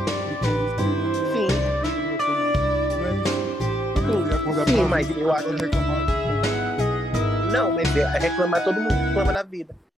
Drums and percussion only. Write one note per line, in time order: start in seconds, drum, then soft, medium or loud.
0.07 snare loud
0.07 closed hi-hat medium
0.43 snare soft
0.43 closed hi-hat medium
0.78 closed hi-hat medium
1.14 closed hi-hat medium
1.49 snare loud
1.49 closed hi-hat medium
1.84 snare soft
1.84 closed hi-hat soft
2.20 closed hi-hat medium
2.55 kick medium
2.55 closed hi-hat medium
2.90 closed hi-hat soft
3.25 snare loud
3.25 closed hi-hat medium
3.61 closed hi-hat medium
3.96 kick medium
3.96 closed hi-hat medium
4.32 kick medium
4.32 closed hi-hat medium
4.67 snare loud
4.67 closed hi-hat medium
5.02 closed hi-hat medium
5.38 closed hi-hat medium
5.73 kick loud
5.73 closed hi-hat medium
6.08 kick medium
6.08 closed hi-hat medium
6.43 snare loud
6.43 closed hi-hat medium
6.79 closed hi-hat medium
7.14 closed hi-hat medium
7.49 closed hi-hat medium
7.85 snare loud
7.85 closed hi-hat medium
8.20 snare soft
8.20 closed hi-hat soft
8.55 closed hi-hat medium
8.90 kick medium
8.90 closed hi-hat medium
9.25 kick medium
9.25 closed hi-hat soft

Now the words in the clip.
de coisas que eu não deveria, não deveria reclamar. Não é isso? Eu deveria acordar Sim, mas eu acho reclamar tanto. Não, mas é, reclamar, todo mundo reclama da vida.